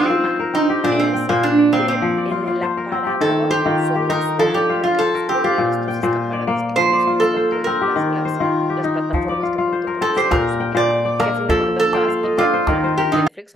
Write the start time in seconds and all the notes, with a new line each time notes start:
Already playing: F3 C4 D#4 G4 A4
0.10 F4
0.24 C5
0.39 A#4
0.54 C4 D#4
0.70 G4
0.84 A#2 D4
1.00 C4
1.14 G5
1.29 A#2 A#3 C5
1.43 D4
1.59 D5
1.73 A#3 C4
1.88 C4
2.02 F3
2.17 D5
2.31 F4
2.47 F4
2.62 C5
2.77 A#4
2.92 C4
3.07 G4
3.21 D#3 A4
3.50 G4 C5
3.66 D#3 F4
3.95 G4
4.09 D#4 A#4
4.39 F3 A4
4.54 G4 D5
4.70 F4
4.84 F4
4.99 A4 C5
5.15 A#4
5.29 C4 G4
5.44 F4 G4
5.58 A#2
5.88 G5
6.03 A#2 C5
6.33 D5
6.47 A#3
6.76 F3 C5
6.93 D5
7.07 F4
7.20 F4 A4
7.36 C5
7.52 A#4
7.64 C4 A#4
7.81 G4
7.96 D#3
8.25 C5
8.40 D#3 F4
8.70 G4
8.84 D#4
9.13 F3, calabash thump
9.28 D5, calabash click
9.43 F4
9.58 F4
9.72 C5
9.87 A#4, calabash click
10.01 C4 A4, calabash click
10.16 G4 C5
10.31 A#2 A#4, calabash thump, calabash click
10.60 G5
10.75 A#2 C5 D5, calabash click
10.91 calabash click
11.05 D5, calabash click
11.19 A#3 A#4, calabash click
11.49 F3 A4, calabash thump
11.64 calabash click
11.80 A4
11.93 F4 G5, calabash click
12.08 F5
12.23 D#5, calabash click
12.37 C4 F4 D5, calabash click
12.53 C5
12.67 D#3 A#4, calabash thump, calabash click
12.84 C5
12.97 G4 A#4
13.12 D#3 D#4 A4, calabash click